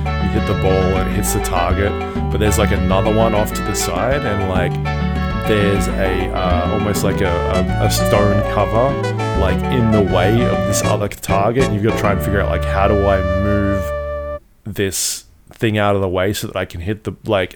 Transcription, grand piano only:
X:1
M:4/4
L:1/8
Q:1/4=200
K:D
V:1 name="Grand piano"
[A,Ac] [F,Ff]2 [A,Ac]2 [F,Ff] [F,Ff]2 | [G,Gg]2 [Cce]2 [G,Gg]2 [G,Gg]2 | [A,Ac] [F,Ff]2 [A,Ac]2 [F,Ff] [F,Ff]2 | [G,Gg]2 [Cce]2 [G,Ae]2 [G,Gg]2 |
[A,Ac] [F,Ff]2 [A,Ac]2 [F,Ff] [F,Ff]2 | [G,Gg]2 [Cce]2 [G,Gg]2 [G,Gg]2 | z [A,Ac] [F,Ff] [A,Ac]2 [F,Ff]2 [Cce] | [G,Gg]2 [Cce] [G,Gg]2 [Cce]2 [F,Ff]- |
[F,Ff] [A,Ac] [F,Ff] [A,Ac]2 [F,Ff]2 [Cce] | [EGA] z2 [EGA] z [EGA] z [EGA] | [D,A,DFA]8- | [D,A,DFA]8 |]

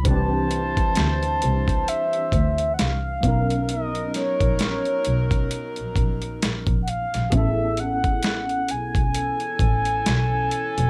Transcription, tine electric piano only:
X:1
M:4/4
L:1/8
Q:"Swing 16ths" 1/4=66
K:Bdor
V:1 name="Tine electric piano"
[E,=CD=GB]6- [E,CDGB] [F,B,^C^D^A]- | [F,B,C^D^A]6- [F,B,CDA] z | [B,CEGA]8 |]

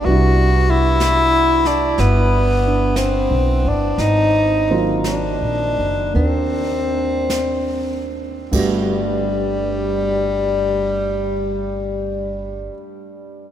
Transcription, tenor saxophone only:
X:1
M:4/4
L:1/8
Q:"Swing" 1/4=53
K:G
V:1 name="Tenor saxophone"
F E2 D B,2 C D | _E z D2 C3 z | G,8 |]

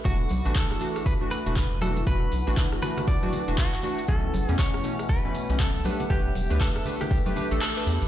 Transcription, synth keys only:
X:1
M:4/4
L:1/16
Q:"Swing 16ths" 1/4=119
K:Em
V:1 name="Synth keys"
[E,A,DF] z2 [E,A,DF]3 [E,A,DF]3 [E,A,DF]2 [E,A,DF] z2 [E,A,DF] z | [E,A,DF] z2 [E,A,DF]3 [E,A,DF]3 [E,A,DF]2 [E,A,DF] z2 [E,A,DF] z | [B,,E,A,^C] z2 [B,,E,A,C]3 [B,,E,A,C]3 [B,,E,A,C]2 [B,,E,A,C] z2 [A,DGB] z | [A,DGB] z2 [A,DGB]3 [A,DGB]3 [A,DGB] [A,DGB] [A,DGA]2 [A,DGB]2 z |]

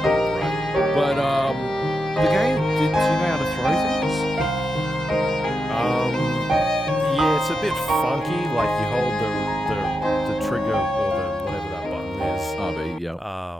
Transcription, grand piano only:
X:1
M:3/4
L:1/16
Q:1/4=84
K:Ab
V:1 name="Grand piano"
[GBe]4 [GBd]6 z2 | [Ace]4 [cea]4 g4 | f4 [Ace]6 z2 | [deg]4 [gbe']3 c' [gbd']4 |
[eac']4- [eac'] b a g [cea]4 | [dg]2 f4 e2 [deg]4 |]
V:2 name="Grand piano" clef=bass
B,,,2 E,2 [G,B,]2 B,,2 [G,B,]2 E,2 | A,,,2 E,2 [A,C]2 E,,2 [A,C]2 E,2 | C,,2 E,2 [A,E]2 C,2 [A,E]2 E,2 | B,,,2 E,2 [DE]2 B,,2 [DE]2 E,2 |
A,,,2 A,2 [CE]2 E,,2 [CE]2 A,2 | D,,2 [DF]2 E,,2 [CE]2 E,,2 [DE]2 |]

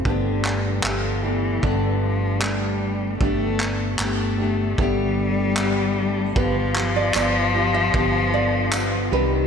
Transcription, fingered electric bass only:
X:1
M:4/4
L:1/8
Q:1/4=76
K:Gmix
V:1 name="Fingered electric bass" clef=bass
G,,,2 G,,,2 G,,,4 | G,,,2 G,,,2 G,,,4 | G,,,2 G,,,2 G,,,3 C,, |]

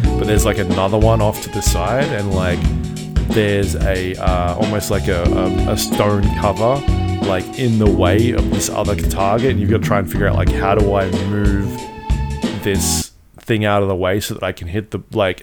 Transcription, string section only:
X:1
M:4/4
L:1/8
Q:"Swing 16ths" 1/4=92
K:Bmix
V:1 name="String section"
[Ff]2 [Gg] [Aa] [Gg]3 z | z8 | [Ff]2 [Gg] [Aa] [Ff]3 z | z8 |
[Bb]3 [Aa]4 [Gg] |]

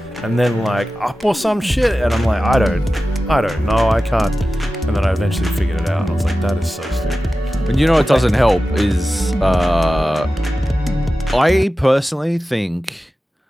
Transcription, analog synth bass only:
X:1
M:4/4
L:1/16
Q:"Swing 16ths" 1/4=144
K:Glyd
V:1 name="Analog synth bass" clef=bass
z16 | G,,, z B,,, D,,4- D,, B,,, z G,,,4- G,,, G,,, | z2 D,, A,,,4- A,,, D,,,4- D,,, z D,, z | E,, z G,, B,,,4- B,,, G,, z E,,4- E,, E,, |
z2 B,,, F,,,4- F,,, F,,,4- F,,, z B,,, z | G,,, z B,,, D,,4- D,, B,,, z G,,,4- G,,, G,,, | z2 D,, A,,,4- A,,, D,,,4- D,,, z D,, z |]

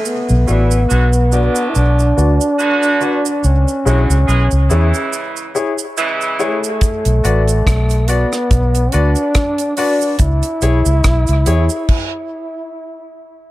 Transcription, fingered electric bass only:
X:1
M:4/4
L:1/16
Q:"Swing 16ths" 1/4=71
K:Bdor
V:1 name="Fingered electric bass" clef=bass
z B,,, A,,,2 B,,,3 z B,,,2 D,, z4 z | C,, z B,,, C,, B,,, C,, E,, z8 z | z B,,, A,,,2 B,,,3 z B,,,2 D,, z4 z | C,, z B,,, C,, B,,, C,, E,, z8 z |]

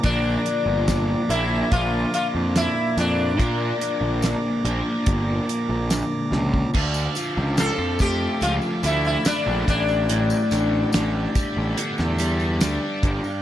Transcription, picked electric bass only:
X:1
M:4/4
L:1/16
Q:1/4=72
K:none
V:1 name="Picked electric bass" clef=bass
_B,,,2 z G,,,3 B,,,2 B,,,2 z F,,2 z F,,2 | _B,,2 z _B,,,2 z B,,, z G,,,2 z B,,,2 z ^C,,2 | D,,2 z ^C,,2 F,,3 C,, z D,,2 z _B,,, A,,,2- | A,,,2 A,,,2 A,,,2 z A,,, z E,,3 D,, z G,,, z |]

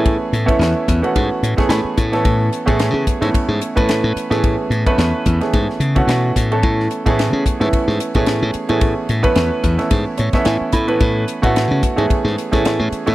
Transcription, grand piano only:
X:1
M:4/4
L:1/16
Q:"Swing 16ths" 1/4=110
K:A
V:1 name="Grand piano"
z12 b4 | z16 | z16 | z16 |
z8 z2 c e g2 b2 | z16 |]
V:2 name="Grand piano"
[E,A,B,CG]3 [E,A,B,CE]4 [E,A,B,CF]4 [E,A,B,CG]4 [E,A,B,CA]- | [E,A,B,CA]3 [E,A,B,CG]4 [E,A,B,CE]4 [E,A,B,CB]4 [E,A,B,CG]- | [E,A,B,CG]3 [E,A,B,CB]4 [E,A,B,CG]4 [E,A,B,CF]4 [E,A,B,CA]- | [E,A,B,CA]3 [E,A,B,CG]4 [E,A,B,CE]4 [E,A,B,CG]4 [E,A,B,CG]- |
[E,A,B,CG]3 [E,A,B,CB]4 [E,A,B,CE]4 [E,A,B,CE]4 [E,A,B,CB]- | [E,A,B,CB]3 [E,A,B,CF]4 [E,A,B,CG]4 [E,A,B,CG]4 [E,A,B,CA] |]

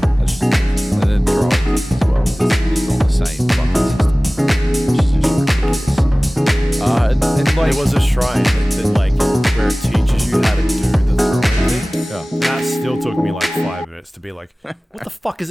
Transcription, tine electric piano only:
X:1
M:4/4
L:1/16
Q:"Swing 16ths" 1/4=121
K:C#m
V:1 name="Tine electric piano"
[F,B,CDG] z2 [F,B,CDG]6- [F,B,CDG] [F,B,CDG] z2 [F,B,CDG] z2 | [F,B,DEG] z2 [F,B,DEG]6- [F,B,DEG] z4 [F,B,DEG] z | [E,B,CDG] z2 [E,B,CDG]6- [E,B,CDG] [E,B,CDG] z2 [E,B,CDG] z2 | [E,B,CDG] z2 [E,B,CDG]6- [E,B,CDG] [E,B,CDG] z2 [E,B,CDG] z2 |
[F,B,CDG] z2 [F,B,CDG]6- [F,B,CDG] [F,B,CDG] z2 [F,B,CDG] z2 | [F,B,DEG] z2 [F,B,DEG]6- [F,B,DEG] [F,B,DEG] z2 [F,B,DEG] z2 | [E,B,CDG] z2 [E,B,CDG]6- [E,B,CDG] [E,B,CDG] z2 [E,B,CDG] z2 |]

